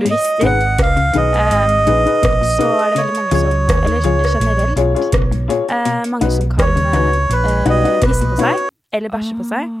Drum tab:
HH |xxxxxxxxxxxxxxxx|xxxxxxxxxxxxxxxx|xxxxxxxxxxxxxxxx|
SD |----r-------r---|----r--r----r---|----r-------r---|
BD |----o-------o---|----o-------o---|----o-------o---|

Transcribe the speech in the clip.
du rister, um, så er det veldig mange som Eller generelt uh, mange som kan eh, tisse på seg, eller bæsje på seg.